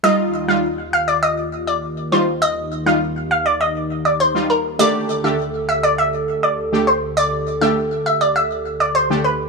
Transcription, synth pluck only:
0.04 0.29 D#5 loud
0.48 0.61 F5 medium
0.93 1.06 F5 medium
1.08 1.20 D5 medium
1.23 1.35 D#5 medium
1.67 1.80 D5 medium
2.12 2.25 C5 medium
2.42 2.67 D#5 loud
2.86 2.99 F5 medium
3.31 3.43 F5 medium
3.46 3.58 D5 medium
3.61 3.73 D#5 medium
4.05 4.18 D5 medium
4.20 4.33 C5 medium
4.50 4.62 A#4 medium
4.79 5.05 D5 loud
5.24 5.37 E5 medium
5.69 5.81 E5 medium
5.83 5.96 D5 medium
5.98 6.11 E5 medium
6.43 6.56 D5 medium
6.87 7.00 C5 medium
7.17 7.42 D5 loud
7.62 7.74 E5 medium
8.06 8.19 E5 medium
8.21 8.34 D5 medium
8.36 8.48 E5 medium
8.80 8.93 D5 medium
8.95 9.08 C5 medium
9.24 9.37 B4 medium

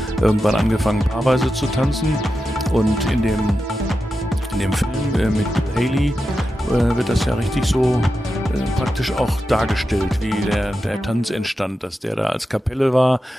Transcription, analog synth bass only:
0.08 0.15 E1 medium
0.39 0.46 A2 medium
0.49 0.56 A1 medium
0.70 0.77 A1 medium
0.80 0.87 A1 loud
0.90 0.98 A1 medium
1.21 1.29 C#2 medium
1.32 1.39 C#2 medium
1.52 1.60 A1 medium
1.63 1.70 A1 medium
1.73 1.80 A1 medium
2.04 2.11 A1 loud
2.14 2.22 A1 medium
2.35 2.42 C#2 medium
2.45 2.53 C#2 loud
2.56 2.63 C#2 medium
2.87 2.94 D2 medium
2.97 3.05 D2 medium
3.18 3.25 E1 medium
3.28 3.36 E1 medium
3.39 3.46 E1 medium
3.70 3.77 A2 medium
3.80 3.87 A1 medium
4.01 4.08 A1 medium
4.11 4.18 A1 loud
4.21 4.29 A1 medium
4.52 4.60 G1 medium
4.63 4.70 G1 medium
4.83 4.91 A1 medium
4.94 5.01 A1 medium
5.04 5.11 A1 medium
5.35 5.42 G1 medium
5.45 5.53 G1 medium
5.66 5.74 B1 medium
5.76 5.84 B1 loud
5.87 5.94 B1 medium
6.18 6.25 C#2 medium
6.28 6.36 C#2 medium
6.49 6.56 D1 medium
6.59 6.67 D1 medium
6.70 6.77 D1 medium
7.01 7.08 G2 medium
7.11 7.18 A1 medium
7.32 7.39 G1 medium
7.42 7.49 G1 loud
7.52 7.60 G1 medium
7.83 7.91 B1 medium
7.94 8.01 B1 medium
8.14 8.22 A1 medium
8.25 8.32 A1 medium
8.35 8.43 A1 medium
8.66 8.74 G1 medium
8.76 8.84 G1 medium
8.97 9.05 B1 medium
9.07 9.15 B1 loud
9.18 9.25 B1 medium
9.49 9.56 C#2 medium
9.59 9.67 C#2 medium
9.80 9.87 D1 medium
9.90 9.98 D1 medium
10.01 10.08 D1 medium
10.32 10.39 G2 medium
10.42 10.49 A1 medium
10.63 10.70 G1 medium
10.73 10.80 G1 loud
10.83 10.91 G1 medium

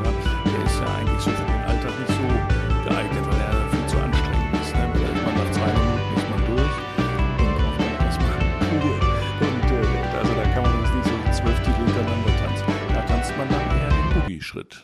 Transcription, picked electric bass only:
0.00 0.43 G2 medium
0.46 0.63 G2 medium
0.66 0.84 G1 medium
0.86 1.48 G1 loud
1.48 2.06 A1 medium
2.10 2.27 G1 medium
2.30 2.47 G1 medium
2.50 3.08 A1 loud
3.12 3.69 C#2 medium
3.72 3.90 C#2 loud
3.93 4.10 C#2 medium
4.14 4.71 D2 loud
4.75 5.33 E2 loud
5.36 5.53 F#2 medium
5.56 5.73 F#1 medium
5.76 6.38 G1 loud
6.38 6.96 B1 medium
6.99 7.16 B1 loud
7.19 7.36 C2 medium
7.39 7.97 D2 loud
8.01 8.58 E2 medium
8.62 8.79 F#2 loud
8.82 8.99 F#1 loud
9.02 9.60 G1 loud
9.63 10.21 B1 medium
10.24 10.41 B1 loud
10.45 10.62 F#1 medium
10.65 11.23 E1 loud
11.27 11.84 F#1 medium
11.87 12.05 G1 loud
12.08 12.25 F#1 medium
12.28 12.89 G1 loud
12.89 13.47 B1 medium
13.51 13.68 B1 loud
13.71 13.88 C2 medium
13.91 14.28 D2 loud

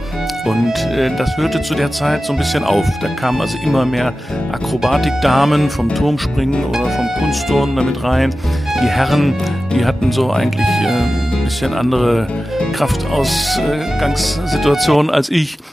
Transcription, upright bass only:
0.00 0.24 E1 medium
0.43 0.69 A1 medium
0.75 1.03 B1 medium
1.07 1.35 C#2 medium
1.39 2.16 D2 medium
2.36 3.13 E2 medium
3.32 4.09 A1 medium
4.28 4.54 F#1 medium
4.60 4.87 B1 medium
4.92 5.19 C#2 medium
5.24 6.01 D2 medium
6.20 6.97 B1 medium
7.16 7.41 C#2 medium
7.47 7.75 C#2 medium
7.79 8.07 D2 medium
8.11 8.37 E2 medium
8.43 8.71 D2 medium
8.76 9.03 E2 medium
9.08 9.84 F#2 medium
10.03 10.80 G#2 medium
11.00 11.51 C#2 medium
11.63 11.89 E2 medium
11.95 12.72 A1 medium
12.91 13.68 F#1 medium
13.87 14.64 F#1 medium
14.82 14.95 E1 medium

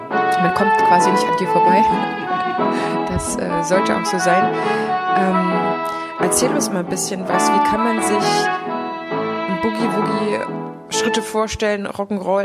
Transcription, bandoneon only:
0.12 0.53 F#4 medium
0.12 0.58 F#5 loud
0.59 0.99 A4 medium
0.59 1.03 A5 loud
1.04 1.44 B4 medium
1.04 1.44 B5 loud
1.48 1.89 A4 medium
1.48 1.88 A5 loud
1.92 2.17 G#4 medium
1.92 2.16 G#5 loud
2.18 2.25 G#5 medium
2.27 2.57 F#4 medium
2.27 2.57 F#5 medium
2.60 3.24 E4 medium
2.60 3.23 E5 medium
3.50 3.60 D4 medium
3.50 3.60 D5 medium
3.73 4.04 E4 medium
3.73 4.04 E5 loud
4.07 4.12 G#4 medium
4.07 4.13 G#5 medium
4.19 4.49 F#4 medium
4.19 4.50 F#5 medium
4.54 4.63 E4 medium
4.54 4.63 E5 medium
4.65 4.74 G#4 medium
4.65 4.75 G#5 loud
4.88 5.28 F#4 medium
4.88 5.29 F#5 loud
5.33 6.17 E4 medium
5.33 6.17 E5 loud
7.33 7.73 D4 medium
7.33 7.74 D5 loud
7.78 8.18 E4 medium
7.78 8.19 E5 loud
8.23 8.43 G#4 medium
8.23 8.43 G#5 loud
8.47 8.56 F#4 medium
8.47 8.56 F#5 loud
8.68 10.44 E4 medium
8.68 10.45 E5 medium
10.94 11.14 A5 medium

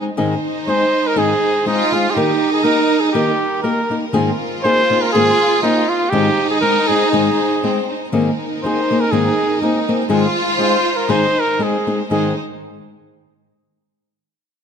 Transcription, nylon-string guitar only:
0.17 0.34 G#2 medium
0.17 0.34 D#3 medium
0.17 0.34 G#3 medium
0.17 0.34 C4 medium
0.17 0.34 D#4 medium
0.17 0.34 G#4 medium
0.67 0.84 G#3 medium
0.67 0.84 C4 medium
0.67 0.84 D#4 medium
0.67 0.85 G#4 medium
1.16 1.32 G#2 medium
1.16 1.33 D#3 medium
1.16 1.33 G#3 medium
1.16 1.33 C4 medium
1.16 1.33 D#4 medium
1.16 1.33 G#4 medium
1.66 1.82 G#3 medium
1.66 1.82 C4 medium
1.66 1.82 D#4 medium
1.66 1.83 G#4 medium
1.92 2.06 G#3 medium
1.92 2.06 C4 soft
1.92 2.06 D#4 medium
1.92 2.06 G#4 medium
2.16 2.31 D#3 medium
2.16 2.31 A#3 medium
2.16 2.32 D#4 medium
2.16 2.32 G4 medium
2.16 2.32 A#4 medium
2.63 2.80 A#3 medium
2.63 2.80 D#4 medium
2.63 2.80 G4 medium
2.63 2.80 A#4 medium
3.14 3.30 D#3 medium
3.14 3.30 A#3 medium
3.14 3.30 D#4 medium
3.14 3.30 G4 medium
3.14 3.30 A#4 medium
3.64 3.80 A#3 medium
3.64 3.80 D#4 medium
3.64 3.80 G4 medium
3.64 3.80 A#4 medium
3.90 4.04 A#3 soft
3.90 4.04 D#4 soft
3.90 4.05 G4 soft
3.90 4.05 A#4 medium
4.13 4.30 G#2 medium
4.13 4.30 D#3 medium
4.13 4.30 A#3 medium
4.13 4.30 C4 medium
4.13 4.30 D#4 medium
4.13 4.30 G#4 medium
4.64 4.80 A#3 medium
4.64 4.80 C4 medium
4.64 4.80 D#4 medium
4.64 4.81 G#4 medium
4.90 5.04 A#3 medium
4.90 5.04 C4 medium
4.90 5.04 D#4 medium
4.90 5.05 G#4 medium
5.14 5.30 G#2 medium
5.14 5.30 D#3 medium
5.14 5.30 A#3 medium
5.14 5.30 C4 medium
5.14 5.30 D#4 medium
5.14 5.30 G#4 medium
5.63 5.79 A#3 medium
5.63 5.79 C4 medium
5.63 5.80 D#4 medium
5.63 5.80 G#4 medium
6.12 6.28 G#2 medium
6.12 6.29 D#3 medium
6.12 6.28 G#3 medium
6.12 6.29 C4 medium
6.12 6.29 D#4 medium
6.12 6.29 G#4 medium
6.61 6.78 G#3 medium
6.61 6.78 C4 medium
6.61 6.78 D#4 medium
6.61 6.78 G#4 medium
6.89 7.03 G#3 soft
6.89 7.03 C4 medium
6.89 7.03 D#4 medium
6.89 7.04 G#4 soft
7.13 7.28 G#2 medium
7.13 7.29 D#3 medium
7.13 7.29 G#3 medium
7.13 7.29 C4 medium
7.13 7.29 D#4 medium
7.13 7.29 G#4 medium
7.63 7.79 G#3 medium
7.63 7.79 C4 medium
7.63 7.79 D#4 medium
7.63 7.80 G#4 medium
8.12 8.29 G#2 medium
8.12 8.29 D#3 medium
8.12 8.29 A#3 medium
8.12 8.29 C4 medium
8.12 8.29 D#4 medium
8.12 8.29 G#4 medium
8.64 8.79 A#3 medium
8.64 8.80 C4 medium
8.64 8.80 D#4 medium
8.64 8.80 G#4 medium
8.91 9.04 A#3 medium
8.91 9.04 C4 soft
8.91 9.04 D#4 soft
8.91 9.04 G#4 medium
9.12 9.28 G#2 medium
9.12 9.28 D#3 medium
9.12 9.28 A#3 medium
9.12 9.29 C4 medium
9.12 9.29 D#4 medium
9.12 9.29 G#4 medium
9.62 9.77 A#3 medium
9.62 9.78 C4 medium
9.62 9.78 D#4 medium
9.62 9.78 G#4 medium
9.89 10.02 A#3 medium
9.89 10.02 C4 medium
9.89 10.02 D#4 medium
9.89 10.02 G#4 medium
10.09 10.25 G#2 medium
10.09 10.26 D#3 medium
10.09 10.26 G#3 medium
10.09 10.26 C4 medium
10.09 10.26 D#4 medium
10.09 10.26 G#4 medium
10.59 10.75 G#3 medium
10.59 10.76 C4 medium
10.59 10.76 D#4 medium
10.59 10.76 G#4 medium
11.09 11.25 G#2 medium
11.09 11.25 D#3 medium
11.09 11.25 G#3 medium
11.09 11.25 C4 medium
11.09 11.25 D#4 medium
11.09 11.25 G#4 medium
11.59 11.76 G#3 soft
11.59 11.76 C4 medium
11.59 11.76 D#4 medium
11.59 11.76 G#4 medium
11.87 12.01 G#3 medium
11.87 12.01 C4 soft
11.87 12.01 D#4 medium
11.87 12.01 G#4 medium
12.10 12.32 G#2 medium
12.10 12.32 D#3 medium
12.10 12.32 G#3 medium
12.10 12.32 C4 medium
12.10 12.33 D#4 medium
12.10 12.33 G#4 medium

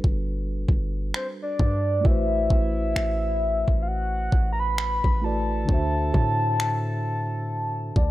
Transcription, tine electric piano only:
0.00 1.99 G3 medium
0.00 2.00 D4 medium
0.00 2.01 F#4 medium
0.00 2.03 A4 medium
0.00 2.04 B4 medium
2.01 5.17 A3 medium
2.01 5.18 E4 medium
2.06 5.19 F#4 medium
2.06 5.21 B4 medium
2.10 5.22 C5 medium
5.22 5.68 A3 soft
5.22 5.68 E4 soft
5.22 5.68 F#4 soft
5.22 5.70 B4 soft
5.26 5.70 D5 medium
5.65 8.11 D3 medium
5.65 8.11 D4 medium
5.70 8.11 F#4 medium
5.70 8.11 C5 medium
5.74 8.11 E5 medium
7.97 8.11 D5 medium

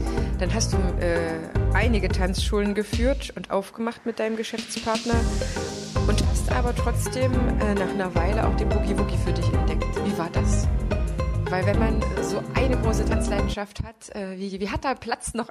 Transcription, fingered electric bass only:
0.18 0.41 C2 medium
0.45 0.68 A#1 medium
0.73 1.09 F1 loud
1.55 1.78 G#1 medium
1.83 2.19 F1 loud
5.13 5.50 F1 loud
5.96 6.19 G#1 medium
6.23 6.60 F1 loud
7.33 7.70 C2 loud
8.16 8.43 A#1 medium
8.43 8.80 C2 loud
8.98 9.21 C2 medium
9.26 9.49 A#1 medium
9.53 9.90 F1 loud
10.36 10.59 G#1 medium
10.63 11.00 F1 loud
11.74 12.10 C2 loud
12.56 12.84 A#1 medium
12.84 13.20 C2 loud
13.39 13.55 C2 medium

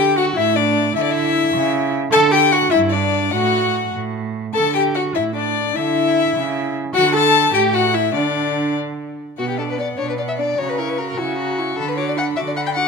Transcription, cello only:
0.00 0.27 D3 medium
0.36 0.86 A2 medium
0.96 1.44 D3 medium
1.54 2.03 C#3 medium
2.12 2.62 D3 medium
2.72 3.23 G2 medium
3.33 3.84 A2 medium
3.94 4.45 A2 medium
4.56 5.06 D3 medium
5.16 5.66 A2 medium
5.77 6.26 D3 medium
6.35 6.84 C#3 medium
6.95 7.50 D3 medium
7.54 8.16 A2 medium
8.15 9.18 D3 medium
9.38 9.92 B2 soft
9.98 10.51 B2 medium
10.58 11.11 C#3 soft
11.17 11.70 C#3 medium
11.78 12.30 D3 medium
12.38 12.87 D3 medium

